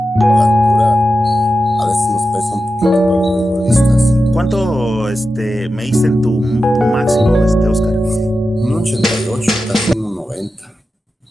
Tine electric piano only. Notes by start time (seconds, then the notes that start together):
Already playing: B2 A3 D4 C#5
0.16 A2 A3
0.21 F#4 B4
0.30 C#5
2.82 F#3 E4 A#4
2.86 C#5
2.92 D5
3.68 B2 A3
3.73 D4 C#5
5.91 B2 A3 D4 F#4
6.63 B4 G#5
6.81 A4 F#5
7.07 F#4 D5
7.20 A2 A3
7.26 F#4 B4
7.35 C#5
9.87 F#3 E4 A#4